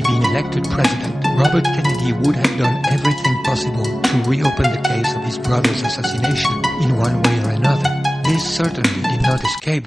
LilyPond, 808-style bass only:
\new Staff \with { instrumentName = "808-style bass" } { \clef bass \time 4/4 \key cis \phrygian \tempo 4 = 150 cis,8 cis,4 cis,4 cis8 cis4~ | cis8 cis,4 b,,8. cis16 cis8 cis,8 r8 | fis,,8 cis,4 fis,,4 fis,,8 fis,,4 | cis,16 fis,,16 fis,,4 fis,,4 fis,,8 fis,4 |
cis,8 cis,4 cis,4 cis8 cis4~ | cis8 cis,4 b,,8. cis16 cis8 cis,8 r8 | }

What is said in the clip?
been elected president, Robert Kennedy would have done everything possible to reopen the case of his brother's assassination in one way or another. This certainly did not escape